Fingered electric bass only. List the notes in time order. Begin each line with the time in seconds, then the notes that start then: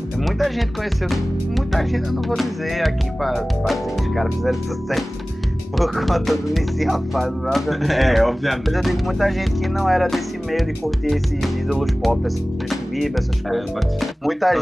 0.14 A1
0.79 muted fingered electric bass stroke
0.93 F#1
1.11 F1
1.74 E1
2.72 muted fingered electric bass stroke
2.87 B1
3.37 muted fingered electric bass stroke
3.51 G1
4.00 E1
5.30 muted fingered electric bass stroke
5.45 E1
5.95 muted fingered electric bass stroke
6.09 A1
6.58 E1
7.88 muted fingered electric bass stroke
8.03 F#1
8.52 muted fingered electric bass stroke
8.67 B1
8.84 A1
9.48 E1
10.46 muted fingered electric bass stroke
10.60 A1
10.95 muted fingered electric bass stroke
11.10 F#1
11.42 F1
12.06 E1
13.04 muted fingered electric bass stroke
13.19 B1
13.69 muted fingered electric bass stroke
13.83 G1